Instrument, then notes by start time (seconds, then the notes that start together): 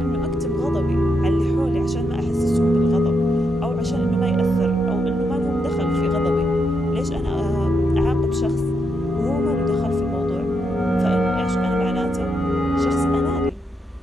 ambient pad
0.03 D#2 C#3 E4 G4
1.72 F#2 E3 A#3 G#4
3.41 G#2 F#3 B3 A#4
5.10 E2 E3 C#4 G#4
6.79 D#2 C#3 E4 G4
8.48 F#2 E3 A#3 G#4
10.17 G#2 F#3 B3 A#4
11.86 E2 E3 C#4 G#4